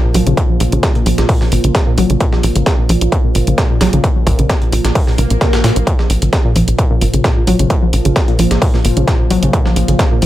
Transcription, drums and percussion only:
0.14 closed hi-hat medium
0.14 open hi-hat medium
0.27 closed hi-hat medium
0.37 kick loud
0.37 closed hi-hat medium
0.60 closed hi-hat medium
0.60 open hi-hat loud
0.72 closed hi-hat medium
0.83 kick loud
0.83 snare loud
0.83 closed hi-hat medium
0.95 closed hi-hat soft
1.06 closed hi-hat medium
1.06 open hi-hat medium
1.18 snare medium
1.18 closed hi-hat medium
1.29 kick loud
1.29 closed hi-hat medium
1.29 open hi-hat medium
1.41 snare soft
1.52 closed hi-hat medium
1.52 open hi-hat loud
1.64 closed hi-hat medium
1.75 kick loud
1.75 snare loud
1.75 closed hi-hat medium
1.98 closed hi-hat medium
1.98 open hi-hat medium
2.10 closed hi-hat medium
2.20 kick loud
2.20 closed hi-hat medium
2.33 snare soft
2.43 closed hi-hat medium
2.43 open hi-hat medium
2.55 closed hi-hat soft
2.55 closed hi-hat medium
2.66 kick loud
2.66 snare loud
2.66 closed hi-hat medium
2.89 closed hi-hat medium
2.89 open hi-hat medium
3.01 closed hi-hat medium
3.12 kick loud
3.12 closed hi-hat medium
3.35 closed hi-hat medium
3.35 open hi-hat loud
3.47 closed hi-hat medium
3.58 kick loud
3.58 snare loud
3.58 closed hi-hat medium
3.81 snare loud
3.81 closed hi-hat medium
3.81 open hi-hat medium
3.93 closed hi-hat medium
4.04 kick loud
4.04 closed hi-hat medium
4.27 kick medium
4.27 closed hi-hat medium
4.27 open hi-hat medium
4.39 closed hi-hat medium
4.49 kick loud
4.49 snare loud
4.49 closed hi-hat medium
4.62 closed hi-hat soft
4.72 closed hi-hat medium
4.72 open hi-hat medium
4.85 snare medium
4.85 closed hi-hat medium
4.95 kick loud
4.95 closed hi-hat medium
4.95 open hi-hat medium
5.07 snare soft
5.18 closed hi-hat medium
5.18 open hi-hat medium
5.30 closed hi-hat medium
5.41 kick loud
5.41 snare loud
5.41 closed hi-hat medium
5.53 snare loud
5.53 closed hi-hat medium
5.64 snare loud
5.64 closed hi-hat medium
5.64 open hi-hat medium
5.76 closed hi-hat medium
5.87 kick loud
5.87 closed hi-hat medium
5.99 snare soft
6.10 closed hi-hat medium
6.10 open hi-hat loud
6.22 closed hi-hat soft
6.22 closed hi-hat medium
6.33 kick loud
6.33 snare loud
6.33 closed hi-hat medium
6.56 closed hi-hat medium
6.56 open hi-hat medium
6.68 closed hi-hat medium
6.78 kick loud
6.78 closed hi-hat medium
7.01 closed hi-hat medium
7.01 open hi-hat loud
7.14 closed hi-hat medium
7.24 kick loud
7.24 snare loud
7.24 closed hi-hat medium
7.47 closed hi-hat medium
7.47 open hi-hat loud
7.59 closed hi-hat medium
7.70 kick loud
7.70 closed hi-hat medium
7.93 closed hi-hat medium
7.93 open hi-hat loud
8.05 closed hi-hat medium
8.16 kick loud
8.16 snare loud
8.16 closed hi-hat medium
8.28 closed hi-hat soft
8.39 closed hi-hat medium
8.39 open hi-hat medium
8.51 snare medium
8.51 closed hi-hat medium
8.62 kick loud
8.62 closed hi-hat medium
8.62 open hi-hat medium
8.74 snare soft
8.85 closed hi-hat medium
8.85 open hi-hat loud
8.97 closed hi-hat medium
9.08 kick loud
9.08 snare loud
9.08 closed hi-hat medium
9.30 closed hi-hat medium
9.30 open hi-hat medium
9.43 closed hi-hat medium
9.53 kick loud
9.53 closed hi-hat medium
9.66 snare medium
9.76 closed hi-hat medium
9.76 open hi-hat loud
9.88 closed hi-hat medium
9.88 closed hi-hat soft
9.99 kick loud
9.99 snare loud
9.99 closed hi-hat medium
10.22 closed hi-hat medium
10.22 open hi-hat medium

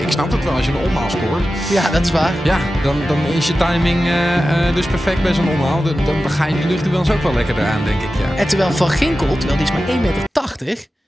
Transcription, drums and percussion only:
0.04 snare loud
0.04 open hi-hat medium
0.31 kick loud
0.58 kick loud
0.58 open hi-hat medium
0.86 kick loud
1.13 snare loud
1.13 open hi-hat medium
1.40 kick loud
1.67 open hi-hat medium
1.94 kick loud
2.22 snare loud
2.22 open hi-hat medium
2.48 kick loud
2.75 kick loud
2.75 open hi-hat medium
3.29 snare loud
3.29 open hi-hat medium
3.55 kick loud
3.82 kick loud
3.82 open hi-hat medium
4.36 snare loud
4.36 open hi-hat medium
4.63 kick loud
4.90 kick loud
4.90 open hi-hat medium
5.17 kick loud
5.43 snare loud
5.43 open hi-hat medium
5.98 kick loud
5.98 open hi-hat medium
6.52 snare loud
6.52 open hi-hat medium
7.07 kick loud
7.07 open hi-hat medium
7.34 kick loud
7.61 snare loud
7.61 open hi-hat medium
7.88 kick medium
8.15 kick loud
8.15 open hi-hat medium
8.57 snare soft
8.69 snare loud
8.69 open hi-hat medium
8.96 kick medium
9.23 kick loud
9.23 open hi-hat medium
9.50 kick loud
9.77 snare loud
9.77 open hi-hat medium
10.04 kick loud

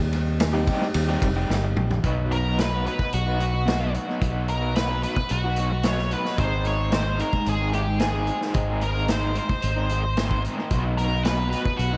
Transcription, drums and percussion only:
0.13 ride medium
0.40 snare loud
0.40 ride medium
0.67 kick medium
0.67 ride medium
0.94 ride medium
1.22 kick medium
1.22 ride medium
1.50 snare medium
1.77 mid tom medium
1.90 floor tom medium
2.04 kick medium
2.04 closed hi-hat medium
2.32 closed hi-hat soft
2.58 snare medium
2.58 closed hi-hat medium
2.86 closed hi-hat soft
2.99 kick medium
3.13 closed hi-hat medium
3.40 closed hi-hat medium
3.68 snare medium
3.68 closed hi-hat medium
3.94 closed hi-hat soft
4.22 kick medium
4.22 closed hi-hat medium
4.48 closed hi-hat medium
4.76 snare medium
4.76 closed hi-hat medium
5.03 closed hi-hat medium
5.16 kick medium
5.29 closed hi-hat medium
5.56 closed hi-hat medium
5.83 snare medium
5.83 closed hi-hat medium
5.98 snare soft
6.11 closed hi-hat soft
6.25 snare soft
6.38 kick medium
6.38 closed hi-hat medium
6.65 closed hi-hat medium
6.92 snare medium
6.92 closed hi-hat medium
7.19 closed hi-hat soft
7.33 kick medium
7.46 closed hi-hat medium
7.73 closed hi-hat medium
8.00 snare medium
8.00 closed hi-hat medium
8.27 closed hi-hat soft
8.41 snare soft
8.54 kick medium
8.54 closed hi-hat medium
8.81 closed hi-hat soft
9.08 snare medium
9.08 closed hi-hat medium
9.35 closed hi-hat medium
9.49 kick medium
9.62 closed hi-hat medium
9.89 closed hi-hat medium
10.17 snare medium
10.17 closed hi-hat medium
10.31 kick medium
10.44 closed hi-hat soft
10.70 kick medium
10.70 closed hi-hat medium
10.98 closed hi-hat medium
11.25 snare medium
11.25 closed hi-hat medium
11.52 closed hi-hat medium
11.65 kick medium
11.79 closed hi-hat medium

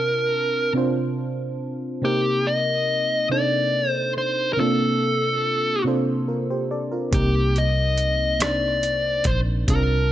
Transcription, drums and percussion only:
7.13 kick medium
7.13 closed hi-hat medium
7.56 closed hi-hat soft
7.97 closed hi-hat soft
8.40 cross-stick medium
8.40 closed hi-hat medium
8.83 closed hi-hat soft
9.24 kick medium
9.24 closed hi-hat soft
9.68 kick medium
9.68 closed hi-hat medium

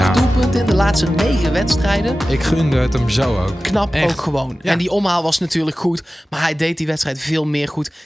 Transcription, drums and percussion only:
0.05 closed hi-hat medium
0.17 kick loud
0.17 clap loud
0.17 closed hi-hat medium
0.30 closed hi-hat soft
0.43 closed hi-hat medium
0.56 closed hi-hat medium
0.68 kick loud
0.68 closed hi-hat medium
0.81 closed hi-hat soft
0.94 closed hi-hat medium
1.07 closed hi-hat medium
1.19 kick loud
1.19 clap loud
1.19 closed hi-hat soft
1.32 closed hi-hat soft
1.45 closed hi-hat medium
1.57 closed hi-hat medium
1.70 kick loud
1.70 closed hi-hat medium
1.83 closed hi-hat soft
1.96 closed hi-hat medium
2.08 closed hi-hat medium
2.21 kick loud
2.21 clap loud
2.21 closed hi-hat medium
2.34 closed hi-hat soft
2.46 closed hi-hat medium
2.59 closed hi-hat soft
2.72 kick loud
2.72 closed hi-hat soft
2.85 closed hi-hat soft
2.97 closed hi-hat medium
3.10 closed hi-hat medium
3.23 kick loud
3.23 clap loud
3.23 closed hi-hat soft
3.35 closed hi-hat soft
3.48 closed hi-hat medium
3.61 closed hi-hat soft
3.73 kick loud
3.73 closed hi-hat soft
3.86 closed hi-hat soft
3.99 closed hi-hat medium
4.12 closed hi-hat soft
4.24 kick loud
4.24 clap loud
4.24 closed hi-hat soft
4.37 closed hi-hat soft
4.50 closed hi-hat medium
4.62 closed hi-hat soft
4.75 kick loud
4.75 closed hi-hat soft
4.88 closed hi-hat soft
5.01 closed hi-hat medium
5.13 closed hi-hat soft
5.26 kick loud
5.26 clap loud
5.26 closed hi-hat soft
5.39 closed hi-hat soft
5.51 closed hi-hat medium
5.64 closed hi-hat soft
5.77 kick loud
5.77 closed hi-hat soft
5.90 closed hi-hat soft
6.02 closed hi-hat medium
6.15 closed hi-hat soft
6.28 kick loud
6.28 clap loud
6.28 closed hi-hat soft
6.40 closed hi-hat soft
6.53 closed hi-hat medium
6.66 closed hi-hat soft

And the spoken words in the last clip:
Acht doelpunten in de laatste negen wedstrijden. Ik gunde het hem zo ook. Knap Echt. ook gewoon. Ja. En die omhaal was natuurlijk goed. Maar hij deed die wedstrijd veel meer goed.